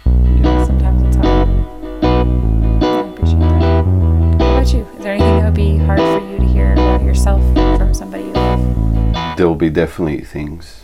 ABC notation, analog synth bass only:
X:1
M:4/4
L:1/16
Q:"Swing 16ths" 1/4=76
K:Bphr
V:1 name="Analog synth bass" clef=bass
B,,,3 C,, B,,,2 F,,,2 z2 B,,,2 A,,,2 z2 | E,,3 F,, E,,2 B,,,2 z2 E,,2 ^D,,2 z2 | B,,,3 C,, B,,,2 F,,,2 z2 B,,,2 A,,,2 z2 |]